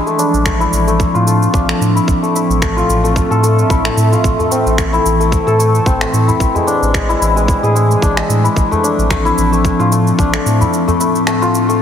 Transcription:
Already playing: ambient pad F3 D4, santur C4 D4 E4 G#4
0.06 santur A3, shaker
0.19 santur D4, shaker
0.33 sub bass A1, shaker
0.45 santur A3, finger snap, kick, shaker
0.54 ambient pad C4
0.60 santur E4, shaker
0.72 sub bass A1, shaker
0.87 santur A3, shaker
1.00 kick, shaker
1.14 sub bass A2, santur F4, shaker
1.26 santur A3, shaker
1.42 shaker
1.54 sub bass A1, santur D4, kick, shaker
1.68 santur A3, finger snap, shaker
1.81 sub bass A2, shaker
1.96 santur E4, shaker
2.08 sub bass A1, ambient pad A2, kick, shaker
2.23 santur A3, shaker
2.35 santur E4, shaker
2.49 sub bass A1, shaker
2.62 santur A3, finger snap, kick, shaker
2.77 santur F4, shaker
2.89 sub bass A1, shaker
3.04 santur A3, ambient pad E5, shaker
3.16 kick, shaker
3.31 sub bass A2, santur A4, shaker
3.43 santur A3, shaker
3.59 shaker
3.70 sub bass A1, santur E4, kick, shaker
3.85 santur A3, finger snap, shaker
3.97 sub bass A2, shaker
4.12 santur F4, shaker
4.24 sub bass A1, kick, shaker
4.39 ambient pad E3, santur A3, udu, shaker
4.51 santur C4, shaker
4.66 sub bass A1, shaker
4.78 santur A3, finger snap, kick, shaker
4.93 santur E4, shaker
5.05 sub bass A1, shaker
5.20 santur A3, shaker
5.32 kick, shaker
5.47 sub bass A2, santur A4, shaker
5.59 santur A3, shaker
5.75 shaker
5.86 sub bass A1, santur C4, kick, shaker
6.01 santur A3, finger snap, shaker
6.13 sub bass A2, shaker
6.28 santur E4, udu, shaker
6.40 sub bass A1, kick, shaker
6.55 santur G#3, ambient pad G#3, udu, shaker
6.67 santur D4, shaker
6.82 sub bass A1, shaker
6.94 finger snap, kick, shaker
7.09 santur E4, shaker
7.20 sub bass A1, ambient pad D4, shaker
7.36 santur G#3, shaker
7.48 kick, shaker
7.63 sub bass A2, santur G#4, shaker
7.75 santur G#3, shaker
7.91 shaker
8.02 sub bass A1, santur D4, kick, shaker
8.17 santur G#3, finger snap, shaker
8.29 sub bass A2, shaker
8.44 santur E4, shaker
8.56 sub bass A1, ambient pad F3, kick, shaker
8.67 santur A3, ambient pad C4
8.72 udu, shaker
8.83 santur D4, shaker
8.98 sub bass A1, shaker
9.10 santur A3, finger snap, kick, shaker
9.25 santur E4, shaker
9.38 sub bass A1, shaker
9.52 santur A3, shaker
9.65 kick, shaker
9.79 sub bass A2, santur F4, shaker
9.92 santur A3, shaker
10.07 shaker
10.19 sub bass A1, santur D4, kick, shaker
10.33 santur A3, finger snap, shaker
10.46 sub bass A2, shaker
10.61 santur E4, udu, shaker
10.73 ambient pad A2, shaker
10.88 santur A3, udu, shaker
11.00 santur E4, shaker
11.15 shaker
11.27 santur A3, finger snap, shaker
11.42 santur F4, shaker
11.55 shaker
11.69 santur A3, ambient pad E5, shaker

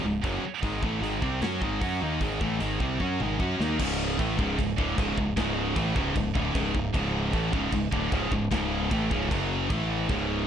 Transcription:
0.04 fingered electric bass C#1, distorted electric guitar C#2 G#2
0.23 fingered electric bass F#1, distorted electric guitar F#2 C#3 F#3, kick, open hi-hat
0.43 muted fingered electric bass stroke, muted distorted electric guitar stroke, muted overdriven electric guitar stroke
0.62 fingered electric bass G#1, distorted electric guitar G#2 D#3 G#3, kick, open hi-hat
0.81 fingered electric bass A1, distorted electric guitar A2 E3 A3, kick
1.01 fingered electric bass G#1, distorted electric guitar G#2 D#3 G#3, open hi-hat
1.21 fingered electric bass C2, distorted electric guitar C3 G3 C4, kick
1.42 fingered electric bass F#2, distorted electric guitar F#3 C#4 F#4, snare, open hi-hat
1.62 fingered electric bass G#1, distorted electric guitar G#2 D#3 G#3, kick
1.81 fingered electric bass F#2, distorted electric guitar F#3 C#4 F#4, kick, open hi-hat
2.01 fingered electric bass D#2, distorted electric guitar D#3 A#3 D#4
2.20 fingered electric bass G#1, distorted electric guitar G#2 D#3 G#3, kick, open hi-hat
2.41 fingered electric bass A1, distorted electric guitar A2 E3 A3, kick
2.59 fingered electric bass G#1, distorted electric guitar G#2 D#3 G#3, open hi-hat
2.80 fingered electric bass C2, distorted electric guitar C3 G3 C4, kick
2.99 fingered electric bass F#2, distorted electric guitar F#3 C#4 F#4, kick
3.19 fingered electric bass G#1, distorted electric guitar G#2 D#3 G#3, mid tom
3.39 fingered electric bass F#2, distorted electric guitar F#3 C#4 F#4, kick
3.58 fingered electric bass D#2, distorted electric guitar D#3 A#3 D#4, snare
3.78 fingered electric bass C#1, distorted electric guitar C#2 G#2 C#3, kick, crash
4.17 fingered electric bass A1, distorted electric guitar A2 E3 A3, kick, crash
4.38 fingered electric bass C#1, distorted electric guitar C#2 G#2 C#3, kick
4.58 fingered electric bass C#1, distorted electric guitar C#2 G#2, kick, crash
4.78 fingered electric bass D1, distorted electric guitar D2 A2 D3, kick
4.96 fingered electric bass C#1, distorted electric guitar C#2 G#2 C#3, kick, crash
5.17 fingered electric bass C#1, distorted electric guitar C#2 G#2, kick
5.36 fingered electric bass C#1, distorted electric guitar C#2 G#2 C#3, kick, snare, crash
5.76 fingered electric bass A1, distorted electric guitar A2 E3 A3, kick, crash
5.95 fingered electric bass C#1, distorted electric guitar C#2 G#2 C#3, kick
6.15 fingered electric bass C#1, distorted electric guitar C#2 G#2, kick, crash
6.35 fingered electric bass D1, distorted electric guitar D2 A2 D3, kick
6.53 fingered electric bass C#1, distorted electric guitar C#2 G#2 C#3, kick, crash
6.75 fingered electric bass C#1, distorted electric guitar C#2 G#2, kick
6.93 fingered electric bass C#1, distorted electric guitar C#2 G#2 C#3, kick, crash
7.32 fingered electric bass A1, distorted electric guitar A2 E3 A3, kick, crash
7.52 fingered electric bass C#1, distorted electric guitar C#2 G#2 C#3, kick
7.71 fingered electric bass C#1, distorted electric guitar C#2 G#2, kick, crash
7.91 fingered electric bass D1, distorted electric guitar D2 A2 D3, kick
8.12 fingered electric bass C#1, distorted electric guitar C#2 G#2 C#3, kick, crash
8.31 fingered electric bass C#1, distorted electric guitar C#2 G#2, kick
8.51 fingered electric bass C#1, distorted electric guitar C#2 G#2 C#3, kick, snare, crash
8.90 fingered electric bass A1, distorted electric guitar A2 E3 A3, kick, crash
9.11 fingered electric bass C#1, distorted electric guitar C#2 G#2 C#3, kick
9.31 fingered electric bass F#1, distorted electric guitar F#2 C#3 F#3, kick, crash
9.70 fingered electric bass A1, distorted electric guitar A2 E3 A3, kick, crash
10.09 fingered electric bass C#1, distorted electric guitar C#2 G#2 C#3, kick, crash

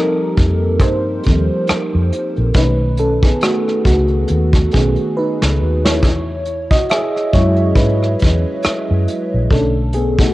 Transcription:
Already playing: fm electric piano F3 G3 A#3 C4 D#4 G4 A4 A#4
0.37 fingered electric bass F2, kick, closed hi-hat
0.80 fingered electric bass G2, fm electric piano D#4 C5, kick, closed hi-hat
1.23 fm electric piano F3 G3 C4, kick, closed hi-hat
1.27 fingered electric bass D#2
1.67 muted fingered electric bass stroke, cross-stick, closed hi-hat
1.95 fingered electric bass F2
2.12 closed hi-hat
2.36 fingered electric bass A#1, closed hi-hat
2.54 fingered electric bass B1, fm electric piano D#3 A3 C#4 D#4 B4, kick, closed hi-hat
2.97 fm electric piano C#4 A4, closed hi-hat
3.23 fm electric piano B3 G#4, kick, closed hi-hat
3.41 fm electric piano A3 F#4, cross-stick, closed hi-hat
3.68 cross-stick
3.85 fingered electric bass C#2, fm electric piano A3 F#4, kick, closed hi-hat
4.08 closed hi-hat
4.28 fingered electric bass D#2, closed hi-hat
4.53 kick, cross-stick
4.71 fingered electric bass B1, fm electric piano D#3 A3 B3 C#4 G#4, kick, closed hi-hat
4.96 closed hi-hat
5.17 fm electric piano D#4 B4
5.42 fingered electric bass C#2, snare
5.61 fingered electric bass D#2
5.85 fm electric piano E4 C#5, snare
6.02 fingered electric bass E2, kick, closed hi-hat
6.45 closed hi-hat
6.71 fm electric piano F#4 D#5, kick
6.89 fm electric piano G#4 E5, cross-stick, closed hi-hat
7.16 cross-stick
7.33 fingered electric bass F#2, fm electric piano F#3 G#3 C#4 E4 C#5, kick, closed hi-hat
7.56 closed hi-hat
7.75 fingered electric bass G#2, fm electric piano E4 B4, kick, closed hi-hat
8.03 cross-stick
8.19 kick, closed hi-hat
8.23 fingered electric bass E2
8.62 muted fingered electric bass stroke, cross-stick, closed hi-hat
8.91 fingered electric bass F#2
9.08 closed hi-hat
9.34 fingered electric bass A#1
9.50 fingered electric bass B1, fm electric piano D3 A3 C#4 D4 A4, kick, closed hi-hat
9.93 fm electric piano B3 G#4, closed hi-hat
10.19 fm electric piano A3 F#4, kick, closed hi-hat

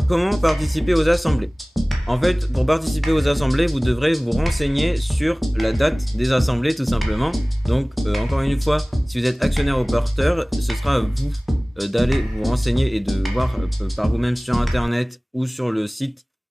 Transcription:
0.00 kick, shaker
0.32 fm bass G#1, shaker
0.49 finger snap, shaker
0.63 kick, shaker
0.81 fm bass G#1
0.96 shaker
1.13 shaker
1.27 fm bass G#1, kick, shaker
1.60 shaker
1.76 fm bass D#1, shaker
1.91 finger snap, kick, shaker
2.23 fm bass G#1, shaker
2.41 shaker
2.55 kick, shaker
2.87 fm bass G#1, shaker
3.04 finger snap, shaker
3.19 kick, shaker
3.36 fm bass G#1
3.50 shaker
3.68 shaker
3.82 fm bass G#1, kick, shaker
4.14 shaker
4.32 fm bass D#1, shaker
4.46 finger snap, kick, shaker
4.78 fm bass G#1, shaker
4.96 shaker
5.10 kick, shaker
5.42 fm bass G#1, shaker
5.60 finger snap, shaker
5.74 kick, shaker
5.92 fm bass G#1
6.07 shaker
6.24 shaker
6.38 fm bass G#1, kick, shaker
6.70 shaker
6.87 fm bass D#1, shaker
7.01 finger snap, kick, shaker
7.34 fm bass G#1, shaker
7.51 shaker
7.66 kick, shaker
7.97 fm bass G#1, shaker
8.15 finger snap, shaker
8.29 kick, shaker
8.47 fm bass G#1
8.61 shaker
8.79 shaker
8.93 fm bass G#1, kick, shaker
9.25 shaker
9.42 fm bass D#1, shaker
9.57 finger snap, kick, shaker
9.89 fm bass G#1, shaker
10.06 shaker
10.21 kick, shaker
10.52 fm bass G#1, shaker
10.70 finger snap, shaker
10.85 kick, shaker
11.02 fm bass G#1
11.17 shaker
11.34 shaker
11.48 fm bass G#1, kick, shaker
11.80 shaker
11.98 fm bass D#1, shaker
12.12 finger snap, kick, shaker
12.44 fm bass G#1, shaker
12.62 shaker
12.76 kick, shaker
13.08 fm bass G#1, shaker
13.25 finger snap, shaker
13.40 kick, shaker
13.57 fm bass G#1
13.72 shaker
13.90 shaker
14.04 fm bass G#1, kick, shaker
14.36 shaker
14.52 fm bass D#1, shaker
14.67 finger snap, kick, shaker

